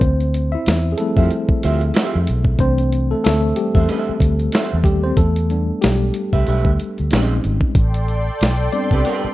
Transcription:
Already playing: C4 C5
0.01 D2, kick, closed hi-hat
0.20 closed hi-hat
0.34 closed hi-hat
0.52 E4 E5
0.66 E2, snare, closed hi-hat
0.92 G#4
0.98 F3 G3 A3 C4 E4 A4, closed hi-hat
1.17 F2 F4 G4 C5 E5, kick
1.31 closed hi-hat
1.49 muted fingered electric bass stroke, kick
1.63 D2 F4 G4 C5 E5, closed hi-hat
1.81 closed hi-hat
1.94 F4 G4 C5 E5, snare, closed hi-hat
2.15 F2
2.27 B1, closed hi-hat
2.45 kick
2.59 C2 E3 A3 C4 D4 C5, kick, closed hi-hat
2.78 closed hi-hat
2.92 closed hi-hat
3.11 A3 A4
3.24 D2 A3 A4, snare, closed hi-hat
3.56 G3 G4, closed hi-hat
3.75 E2 D4 A4 C5 E5, kick
3.89 D4 A4 C5 E5, closed hi-hat
4.09 muted fingered electric bass stroke
4.20 D2, kick, closed hi-hat
4.39 closed hi-hat
4.52 D4 A4 C5 E5, snare, closed hi-hat
4.73 E2
4.84 D#2 G3 G4, kick, closed hi-hat
5.04 C4 C5
5.17 E2 A3 A4, kick, closed hi-hat
5.36 closed hi-hat
5.50 G3 B3 D4, closed hi-hat
5.82 B1 G3 G4, snare, closed hi-hat
6.14 closed hi-hat
6.33 C2 D4 G4 B4 E5, kick
6.47 B1 D4 G4 B4 E5, closed hi-hat
6.65 D2, kick
6.80 closed hi-hat
6.98 D2, closed hi-hat
7.11 A#1 G#3 C4 C#4 D#4 G#4 C5 D#5, snare, closed hi-hat
7.44 G#1, closed hi-hat
7.61 kick
7.75 A1 A4 D5 G5 C6, kick, closed hi-hat
7.94 closed hi-hat
8.08 closed hi-hat
8.41 B1, snare, closed hi-hat
8.72 G3 B3 C4 D4 D5, closed hi-hat
8.91 C2 C4 G4 B4 D5, kick
9.05 C4 G4 B4 D5, closed hi-hat
9.24 muted fingered electric bass stroke

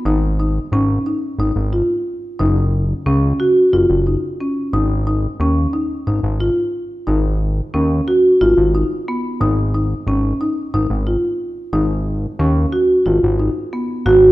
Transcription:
0.05 G#1 D#4
0.40 D#4
0.72 G#1 C#4
1.06 D#4
1.39 G#1 D#4
1.56 G#1
1.73 F4
2.39 F#1 D#4
3.06 C#2 C#4
3.40 F#4
3.73 F#1 F4
3.90 F#1
4.07 D#4
4.41 C#4
4.73 G#1 D#4
5.07 D#4
5.40 D#2 C#4
5.73 D#4
6.07 G#1 D#4
6.23 G#1
6.40 F4
7.07 G#1 D#4
7.74 D#2 C#4
8.08 F#4
8.41 G#1 F4
8.57 G#1
8.75 D#4
9.08 B3
9.41 G#1 D#4
9.75 D#4
10.07 G#1 C#4
10.41 D#4
10.74 G#1 D#4
10.90 G#1
11.07 F4
11.73 G#1 D#4
12.39 D#2 C#4
12.72 F#4
13.06 G#1 F4
13.23 G#1
13.39 D#4
13.73 B3
14.06 G#1 F#4

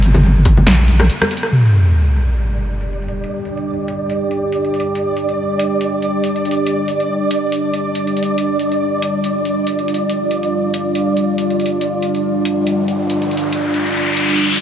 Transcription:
Already playing: G1
0.02 closed hi-hat
0.14 closed hi-hat, high bongo, low conga
0.23 high conga
0.45 kick, open hi-hat, high bongo
0.57 high conga, low conga
0.67 A#1, snare, closed hi-hat, high bongo
0.88 closed hi-hat, high conga
0.99 cross-stick, high bongo
1.10 closed hi-hat
1.21 cross-stick, closed hi-hat, high bongo, high conga
1.31 closed hi-hat
1.37 closed hi-hat
1.43 cross-stick
1.52 G3 D4 G4 D5, closed hi-hat, crash, sub drop
1.74 closed hi-hat
1.86 closed hi-hat
2.16 open hi-hat
2.38 closed hi-hat
2.59 closed hi-hat
2.81 closed hi-hat
2.93 closed hi-hat
3.02 closed hi-hat
3.08 closed hi-hat
3.24 closed hi-hat
3.45 closed hi-hat
3.57 closed hi-hat
3.88 open hi-hat
4.10 closed hi-hat
4.31 closed hi-hat
4.52 closed hi-hat
4.64 closed hi-hat
4.74 closed hi-hat
4.80 closed hi-hat
4.95 closed hi-hat
5.17 closed hi-hat
5.29 closed hi-hat
5.59 open hi-hat
5.81 closed hi-hat
6.02 closed hi-hat
6.24 closed hi-hat
6.36 closed hi-hat
6.45 closed hi-hat
6.51 closed hi-hat
6.67 closed hi-hat
6.88 closed hi-hat
7.00 closed hi-hat
7.31 open hi-hat
7.52 closed hi-hat
7.74 closed hi-hat
7.95 closed hi-hat
8.07 closed hi-hat
8.17 closed hi-hat
8.23 closed hi-hat
8.38 F4, closed hi-hat
8.59 closed hi-hat
8.72 closed hi-hat
9.02 open hi-hat
9.24 closed hi-hat
9.45 closed hi-hat
9.67 closed hi-hat
9.79 closed hi-hat
9.88 closed hi-hat
9.94 closed hi-hat
10.10 closed hi-hat
10.31 closed hi-hat
10.43 closed hi-hat
10.74 open hi-hat
10.95 closed hi-hat
11.17 closed hi-hat
11.38 closed hi-hat
11.50 closed hi-hat
11.60 closed hi-hat
11.66 closed hi-hat
11.81 closed hi-hat, riser
12.03 closed hi-hat
12.15 closed hi-hat
12.45 open hi-hat
12.67 closed hi-hat
12.88 closed hi-hat
13.10 closed hi-hat
13.22 closed hi-hat
13.31 closed hi-hat
13.37 closed hi-hat
13.53 closed hi-hat
13.74 closed hi-hat
13.86 closed hi-hat
14.17 open hi-hat
14.38 closed hi-hat

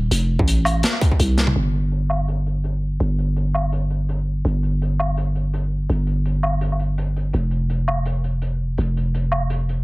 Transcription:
0.11 F1, closed hi-hat
0.39 A1, kick
0.48 closed hi-hat
0.65 closed hi-hat, low woodblock
0.83 snare, closed hi-hat
0.93 low woodblock
1.01 kick, closed hi-hat
1.12 kick
1.20 C2, closed hi-hat
1.38 snare, closed hi-hat
1.47 mid tom
1.56 G1, closed hi-hat
1.74 closed hi-hat
1.92 closed hi-hat
2.10 low woodblock
2.28 closed hi-hat
2.46 closed hi-hat
2.64 closed hi-hat
3.00 G1, closed hi-hat
3.19 closed hi-hat
3.36 closed hi-hat
3.54 low woodblock
3.72 closed hi-hat
3.90 closed hi-hat
4.09 closed hi-hat
4.45 G1, closed hi-hat
4.63 closed hi-hat
4.82 closed hi-hat
5.00 low woodblock
5.17 closed hi-hat
5.35 closed hi-hat
5.54 closed hi-hat
5.90 G1, closed hi-hat
6.07 closed hi-hat
6.25 closed hi-hat
6.43 low woodblock
6.61 closed hi-hat
6.72 low woodblock
6.79 closed hi-hat
6.98 closed hi-hat
7.16 closed hi-hat
7.33 F1, closed hi-hat
7.51 closed hi-hat
7.70 closed hi-hat
7.88 low woodblock
8.06 closed hi-hat
8.24 closed hi-hat
8.42 closed hi-hat
8.78 F1, closed hi-hat
8.97 closed hi-hat
9.14 closed hi-hat
9.32 low woodblock
9.50 closed hi-hat
9.69 closed hi-hat

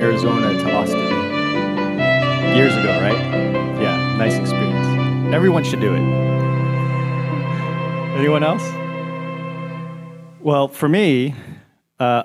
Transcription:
Already playing: F2 C3 A3 F4 C5
0.02 A3 C5
0.22 F#2 D5
0.45 F#3
0.67 F#3 A3 D4 C5 E5
0.88 A3 D5
1.10 G2 B4
1.31 D3 D5
1.54 F3 G3 F4 B4 D5
1.75 G3 B4
1.97 C2 E5
2.19 G2 D5
2.41 E3 G3 E4 C5 E5
2.64 G3 F5
2.86 C2 E5
3.09 G2 D5
3.32 E3 G3 E4 C5 E5
3.54 G3 C5
3.77 C2 D5
4.02 G2
4.25 F3 G3 F4 B4 E5
4.48 G3 D5
4.73 C2 B4
4.98 G2 D5
5.24 F3 G3 F4 B4
5.49 G3 B4
5.75 C2 E3 C5
5.83 C3
5.90 G3
5.97 E4
6.04 C5
6.12 E5

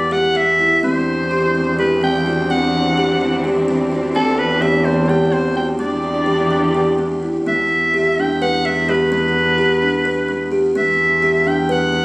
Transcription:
Already playing: E2 D5
0.11 G4 F#5
0.35 B3 E5
0.59 E4
0.83 E2 E3 C4 D4 C5
1.31 G4
1.55 C4
1.79 G4 B4
2.03 C4 G5
2.26 F#4
2.50 C4 F#5
2.97 G4
3.21 C4
3.44 G4
3.68 C4
3.92 F#4
4.14 E2 C4 A4
4.38 B4
4.62 G4 E5
4.85 C4 C5
5.09 G4 G5
5.33 C4 C5
5.56 F#4 G5
5.79 E2 E3 B3 D4 G4 D5
6.26 G4
6.50 B3
6.75 G4
6.99 B3
7.23 E4
7.46 E2 B3 E5
7.94 G4
8.18 D4 G5
8.42 B4 F#5
8.65 B3 E5
8.89 G4 B4
9.12 B3 B4
9.58 G4
9.82 D4
10.05 B4
10.28 B3
10.52 G4
10.75 E2 B3 E5
11.22 G4
11.46 D4 G5
11.69 B4 F#5
11.92 B3

